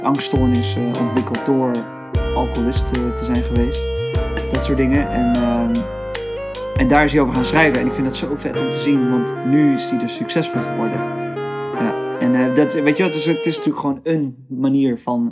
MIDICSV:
0, 0, Header, 1, 5, 480
1, 0, Start_track
1, 0, Tempo, 800000
1, 1289, Time_signature, 4, 2, 24, 8
1, 8204, End_track
2, 0, Start_track
2, 0, Title_t, "Alto saxophone"
2, 0, Program_c, 0, 65
2, 0, Note_on_c, 0, 65, 89
2, 93, Note_off_c, 0, 65, 0
2, 98, Note_on_c, 0, 67, 93
2, 789, Note_off_c, 0, 67, 0
2, 1295, Note_on_c, 0, 70, 99
2, 1534, Note_on_c, 0, 67, 84
2, 1543, Note_off_c, 0, 70, 0
2, 1772, Note_on_c, 0, 69, 96
2, 1781, Note_off_c, 0, 67, 0
2, 2008, Note_off_c, 0, 69, 0
2, 2012, Note_on_c, 0, 70, 106
2, 2706, Note_off_c, 0, 70, 0
2, 2733, Note_on_c, 0, 74, 100
2, 2864, Note_on_c, 0, 76, 91
2, 2873, Note_off_c, 0, 74, 0
2, 2930, Note_off_c, 0, 76, 0
2, 2933, Note_on_c, 0, 76, 76
2, 2976, Note_on_c, 0, 77, 108
2, 2985, Note_off_c, 0, 76, 0
2, 3213, Note_on_c, 0, 75, 118
2, 3222, Note_off_c, 0, 77, 0
2, 3340, Note_off_c, 0, 75, 0
2, 3344, Note_on_c, 0, 72, 89
2, 3409, Note_off_c, 0, 72, 0
2, 3413, Note_on_c, 0, 71, 74
2, 3452, Note_on_c, 0, 72, 91
2, 3461, Note_off_c, 0, 71, 0
2, 3694, Note_on_c, 0, 70, 96
2, 3703, Note_off_c, 0, 72, 0
2, 3823, Note_on_c, 0, 73, 89
2, 3832, Note_off_c, 0, 70, 0
2, 3931, Note_off_c, 0, 73, 0
2, 3935, Note_on_c, 0, 72, 94
2, 4234, Note_off_c, 0, 72, 0
2, 4413, Note_on_c, 0, 70, 89
2, 4531, Note_off_c, 0, 70, 0
2, 4544, Note_on_c, 0, 68, 81
2, 4868, Note_off_c, 0, 68, 0
2, 5133, Note_on_c, 0, 70, 121
2, 5372, Note_on_c, 0, 67, 105
2, 5381, Note_off_c, 0, 70, 0
2, 5609, Note_off_c, 0, 67, 0
2, 5612, Note_on_c, 0, 65, 97
2, 6067, Note_off_c, 0, 65, 0
2, 6095, Note_on_c, 0, 65, 92
2, 6788, Note_off_c, 0, 65, 0
2, 6816, Note_on_c, 0, 68, 90
2, 7036, Note_off_c, 0, 68, 0
2, 7056, Note_on_c, 0, 67, 105
2, 7295, Note_on_c, 0, 72, 118
2, 7304, Note_off_c, 0, 67, 0
2, 7776, Note_on_c, 0, 70, 122
2, 7785, Note_off_c, 0, 72, 0
2, 8144, Note_on_c, 0, 68, 101
2, 8153, Note_off_c, 0, 70, 0
2, 8204, Note_off_c, 0, 68, 0
2, 8204, End_track
3, 0, Start_track
3, 0, Title_t, "Grand piano"
3, 0, Program_c, 1, 0
3, 0, Control_c, 1, 64, 127
3, 0, Note_on_c, 1, 48, 76
3, 0, Note_on_c, 1, 60, 67
3, 0, Note_on_c, 1, 63, 69
3, 0, Note_on_c, 1, 70, 82
3, 560, Note_off_c, 1, 48, 0
3, 560, Note_on_c, 1, 48, 70
3, 569, Note_off_c, 1, 60, 0
3, 569, Note_on_c, 1, 60, 63
3, 577, Note_off_c, 1, 63, 0
3, 577, Note_on_c, 1, 63, 69
3, 587, Note_on_c, 1, 72, 82
3, 724, Note_off_c, 1, 48, 0
3, 729, Note_off_c, 1, 60, 0
3, 733, Note_off_c, 1, 63, 0
3, 738, Note_off_c, 1, 72, 0
3, 800, Note_on_c, 1, 48, 77
3, 809, Note_on_c, 1, 60, 71
3, 817, Note_on_c, 1, 63, 70
3, 826, Note_off_c, 1, 70, 0
3, 826, Note_on_c, 1, 70, 86
3, 1125, Note_off_c, 1, 48, 0
3, 1129, Note_off_c, 1, 60, 0
3, 1133, Note_off_c, 1, 63, 0
3, 1137, Note_off_c, 1, 70, 0
3, 1279, Note_on_c, 1, 48, 73
3, 1285, Note_on_c, 1, 58, 68
3, 1291, Note_on_c, 1, 62, 72
3, 1296, Control_c, 1, 64, 0
3, 1298, Note_on_c, 1, 64, 66
3, 1304, Note_on_c, 1, 70, 85
3, 1399, Control_c, 1, 64, 127
3, 1924, Note_off_c, 1, 48, 0
3, 1927, Note_off_c, 1, 58, 0
3, 1930, Note_off_c, 1, 62, 0
3, 1933, Note_off_c, 1, 64, 0
3, 1937, Note_off_c, 1, 70, 0
3, 2480, Note_on_c, 1, 48, 74
3, 2486, Note_on_c, 1, 58, 67
3, 2492, Note_on_c, 1, 62, 66
3, 2499, Note_on_c, 1, 64, 66
3, 2505, Note_on_c, 1, 69, 80
3, 2644, Note_off_c, 1, 48, 0
3, 2648, Note_off_c, 1, 58, 0
3, 2650, Note_off_c, 1, 62, 0
3, 2654, Note_off_c, 1, 64, 0
3, 2657, Note_off_c, 1, 69, 0
3, 2718, Note_on_c, 1, 48, 69
3, 2725, Note_on_c, 1, 58, 59
3, 2731, Note_on_c, 1, 62, 62
3, 2737, Note_on_c, 1, 64, 59
3, 2744, Note_on_c, 1, 70, 73
3, 2957, Note_on_c, 1, 44, 81
3, 2964, Note_off_c, 1, 48, 0
3, 2967, Note_off_c, 1, 58, 0
3, 2967, Note_on_c, 1, 54, 71
3, 2970, Note_off_c, 1, 62, 0
3, 2973, Note_off_c, 1, 64, 0
3, 2974, Note_off_c, 1, 70, 0
3, 2975, Note_on_c, 1, 60, 74
3, 2976, Control_c, 1, 64, 0
3, 2983, Note_on_c, 1, 70, 87
3, 3065, Control_c, 1, 64, 127
3, 3735, Note_off_c, 1, 44, 0
3, 3740, Note_off_c, 1, 54, 0
3, 3744, Note_off_c, 1, 60, 0
3, 3748, Note_off_c, 1, 70, 0
3, 4399, Note_on_c, 1, 44, 74
3, 4407, Note_on_c, 1, 54, 69
3, 4416, Note_on_c, 1, 60, 68
3, 4424, Note_on_c, 1, 70, 82
3, 4564, Note_off_c, 1, 44, 0
3, 4568, Note_off_c, 1, 54, 0
3, 4573, Note_off_c, 1, 60, 0
3, 4577, Note_off_c, 1, 70, 0
3, 4639, Note_on_c, 1, 44, 68
3, 4649, Note_on_c, 1, 54, 64
3, 4657, Note_on_c, 1, 60, 61
3, 4665, Note_on_c, 1, 68, 72
3, 4964, Note_off_c, 1, 44, 0
3, 4969, Note_off_c, 1, 54, 0
3, 4973, Note_off_c, 1, 60, 0
3, 4977, Note_off_c, 1, 68, 0
3, 5121, Note_on_c, 1, 49, 81
3, 5130, Note_on_c, 1, 58, 69
3, 5138, Control_c, 1, 64, 0
3, 5138, Note_on_c, 1, 63, 69
3, 5147, Note_on_c, 1, 65, 85
3, 5228, Control_c, 1, 64, 127
3, 5765, Note_off_c, 1, 49, 0
3, 5769, Note_off_c, 1, 58, 0
3, 5774, Note_off_c, 1, 63, 0
3, 5778, Note_off_c, 1, 65, 0
3, 6319, Note_on_c, 1, 49, 72
3, 6328, Note_on_c, 1, 58, 72
3, 6336, Note_on_c, 1, 63, 68
3, 6345, Note_on_c, 1, 65, 82
3, 6484, Note_off_c, 1, 49, 0
3, 6489, Note_off_c, 1, 58, 0
3, 6493, Note_off_c, 1, 63, 0
3, 6497, Note_off_c, 1, 65, 0
3, 6559, Note_on_c, 1, 49, 65
3, 6568, Note_on_c, 1, 58, 60
3, 6576, Note_on_c, 1, 63, 61
3, 6585, Note_on_c, 1, 65, 76
3, 6884, Note_off_c, 1, 49, 0
3, 6888, Note_off_c, 1, 58, 0
3, 6893, Note_off_c, 1, 63, 0
3, 6897, Note_off_c, 1, 65, 0
3, 7040, Note_on_c, 1, 48, 82
3, 7048, Note_on_c, 1, 60, 77
3, 7057, Control_c, 1, 64, 0
3, 7057, Note_on_c, 1, 63, 73
3, 7065, Note_on_c, 1, 70, 85
3, 7167, Control_c, 1, 64, 127
3, 7684, Note_off_c, 1, 48, 0
3, 7689, Note_off_c, 1, 60, 0
3, 7693, Note_off_c, 1, 63, 0
3, 7697, Note_off_c, 1, 70, 0
3, 8204, End_track
4, 0, Start_track
4, 0, Title_t, "808-style bass"
4, 0, Program_c, 2, 38
4, 216, Note_on_c, 2, 43, 104
4, 459, Note_on_c, 2, 48, 95
4, 468, Note_off_c, 2, 43, 0
4, 634, Note_on_c, 2, 43, 93
4, 644, Note_off_c, 2, 48, 0
4, 801, Note_off_c, 2, 43, 0
4, 1289, Note_on_c, 2, 36, 113
4, 1644, Note_off_c, 2, 36, 0
4, 1657, Note_on_c, 2, 36, 95
4, 1994, Note_off_c, 2, 36, 0
4, 2008, Note_on_c, 2, 36, 105
4, 2133, Note_off_c, 2, 36, 0
4, 2136, Note_on_c, 2, 36, 102
4, 2378, Note_on_c, 2, 48, 90
4, 2387, Note_off_c, 2, 36, 0
4, 2483, Note_off_c, 2, 48, 0
4, 2492, Note_on_c, 2, 36, 92
4, 2721, Note_off_c, 2, 36, 0
4, 2728, Note_on_c, 2, 36, 105
4, 2959, Note_off_c, 2, 36, 0
4, 2968, Note_on_c, 2, 32, 105
4, 4034, Note_off_c, 2, 32, 0
4, 4056, Note_on_c, 2, 32, 102
4, 5104, Note_off_c, 2, 32, 0
4, 8204, End_track
5, 0, Start_track
5, 0, Title_t, "Drums"
5, 89, Note_on_c, 9, 42, 69
5, 149, Note_off_c, 9, 42, 0
5, 216, Note_on_c, 9, 36, 94
5, 276, Note_off_c, 9, 36, 0
5, 328, Note_on_c, 9, 42, 79
5, 388, Note_off_c, 9, 42, 0
5, 568, Note_on_c, 9, 42, 78
5, 628, Note_off_c, 9, 42, 0
5, 701, Note_on_c, 9, 37, 100
5, 761, Note_off_c, 9, 37, 0
5, 808, Note_on_c, 9, 26, 114
5, 808, Note_on_c, 9, 42, 63
5, 868, Note_off_c, 9, 26, 0
5, 868, Note_off_c, 9, 42, 0
5, 1049, Note_on_c, 9, 42, 54
5, 1109, Note_off_c, 9, 42, 0
5, 1288, Note_on_c, 9, 42, 74
5, 1289, Note_on_c, 9, 36, 116
5, 1348, Note_off_c, 9, 42, 0
5, 1349, Note_off_c, 9, 36, 0
5, 1529, Note_on_c, 9, 42, 73
5, 1589, Note_off_c, 9, 42, 0
5, 1657, Note_on_c, 9, 36, 98
5, 1717, Note_off_c, 9, 36, 0
5, 1767, Note_on_c, 9, 42, 75
5, 1770, Note_on_c, 9, 26, 114
5, 1827, Note_off_c, 9, 42, 0
5, 1830, Note_off_c, 9, 26, 0
5, 2008, Note_on_c, 9, 42, 73
5, 2068, Note_off_c, 9, 42, 0
5, 2136, Note_on_c, 9, 36, 92
5, 2196, Note_off_c, 9, 36, 0
5, 2248, Note_on_c, 9, 42, 78
5, 2308, Note_off_c, 9, 42, 0
5, 2489, Note_on_c, 9, 42, 73
5, 2492, Note_on_c, 9, 36, 97
5, 2549, Note_off_c, 9, 42, 0
5, 2552, Note_off_c, 9, 36, 0
5, 2623, Note_on_c, 9, 37, 100
5, 2683, Note_off_c, 9, 37, 0
5, 2728, Note_on_c, 9, 42, 59
5, 2729, Note_on_c, 9, 26, 114
5, 2788, Note_off_c, 9, 42, 0
5, 2789, Note_off_c, 9, 26, 0
5, 2968, Note_on_c, 9, 36, 103
5, 2969, Note_on_c, 9, 42, 60
5, 3028, Note_off_c, 9, 36, 0
5, 3029, Note_off_c, 9, 42, 0
5, 3209, Note_on_c, 9, 42, 77
5, 3269, Note_off_c, 9, 42, 0
5, 3449, Note_on_c, 9, 42, 75
5, 3509, Note_off_c, 9, 42, 0
5, 3688, Note_on_c, 9, 42, 74
5, 3692, Note_on_c, 9, 26, 112
5, 3748, Note_off_c, 9, 42, 0
5, 3752, Note_off_c, 9, 26, 0
5, 3928, Note_on_c, 9, 42, 70
5, 3988, Note_off_c, 9, 42, 0
5, 4056, Note_on_c, 9, 36, 98
5, 4116, Note_off_c, 9, 36, 0
5, 4169, Note_on_c, 9, 42, 77
5, 4229, Note_off_c, 9, 42, 0
5, 4410, Note_on_c, 9, 42, 74
5, 4470, Note_off_c, 9, 42, 0
5, 4543, Note_on_c, 9, 37, 106
5, 4603, Note_off_c, 9, 37, 0
5, 4649, Note_on_c, 9, 26, 118
5, 4649, Note_on_c, 9, 42, 61
5, 4709, Note_off_c, 9, 26, 0
5, 4709, Note_off_c, 9, 42, 0
5, 4890, Note_on_c, 9, 42, 59
5, 4950, Note_off_c, 9, 42, 0
5, 8204, End_track
0, 0, End_of_file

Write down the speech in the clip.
Angststoornis ontwikkeld door alcoholist te zijn geweest. Dat soort dingen. En, ehm, en daar is hij over gaan schrijven. En ik vind dat zo vet om te zien, want nu is hij dus succesvol geworden. Ja. En eh, dat, weet je wat, het is, het is natuurlijk gewoon een manier van